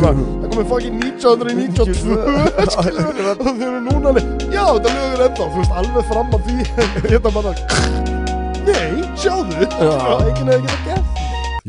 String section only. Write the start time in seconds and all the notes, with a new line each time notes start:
Already playing: C5
0.03 D#4 G#4 F5
1.96 D#5
3.90 C#3 A#4 C5 G#5
7.78 C4 F#4 D#5 A#5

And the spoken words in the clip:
það já. það komið fucking 1992 skilurðu, og þau eru núna alveg já, þetta lögur ennþá, þú veist, alveg fram að því geta bara nei, sjáðu, skilurðu, enginn hefði geta gert neitt